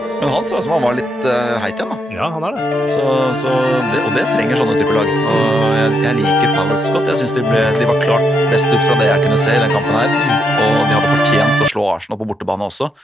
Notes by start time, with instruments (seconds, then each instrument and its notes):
Already playing: violin D5
0.02 viola A3, cello A#4, violin F5
0.67 cello A4
1.31 violin C#5 E5
2.56 cello D3, violin D4 F5, viola A4
2.71 violin F4 D5
2.87 violin D4 E5
3.04 violin F4
3.17 violin D4 F5, viola F4
3.34 violin F4
3.48 violin D4 G5
3.63 violin F4 A#5
3.78 violin D4 A5
3.96 violin F4
4.11 violin D4
4.25 violin F4 E5
4.40 violin D4 F5, viola A4
4.54 violin F4 G5
4.70 violin D4 A5
4.86 violin F4 C6
5.00 viola G4, violin A#4 A#5
5.16 violin G4
5.31 violin A#4
5.46 violin G4
5.60 violin A#4 G5
5.76 violin G4
5.91 violin A#4 A5
6.07 violin G4
6.22 viola A#4, violin A#4 G5
6.39 violin G4
6.54 violin A#4 F5
6.68 violin G4 D5
6.82 viola G4, violin A#4 E5
6.97 violin G4
7.12 violin A#4 D5
7.28 violin G4
7.42 cello C#3, violin G4 E5, viola A4
7.58 violin A4 C#5
7.74 violin G4 D5
7.90 violin A4
8.04 violin G4 E5
8.20 violin A4
8.33 violin G4 F5
8.49 violin A4 A5
8.63 violin G4 G5
8.79 violin A4
8.96 violin G4
9.09 violin A4 D5
9.24 violin G4 E5
9.39 violin A4 F5
9.54 violin G4 G5
9.69 violin A4 A#5
9.83 cello D3, violin D4 A5, viola F4
9.99 violin F4 A#5
10.13 violin D4 A5
10.28 violin F4 G5
10.42 violin D4 F5, viola D5
10.58 violin F4 A5
10.73 violin D4 G5
10.88 violin F4
11.03 violin D4 F5
11.18 violin F4 D5
11.33 violin D4 E5
11.48 violin F4
11.62 violin D4 D5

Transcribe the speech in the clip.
men han så ut som han var litt eh, heit igjen, da. Ja, han er det. Så, så det, og det trenger sånne typer lag. Og jeg, jeg liker Palace godt. Jeg synes de, ble, de var klart best ut fra det jeg kunne se i den kampen her. Og de hadde fortjent å slå Arsenal på bortebane også.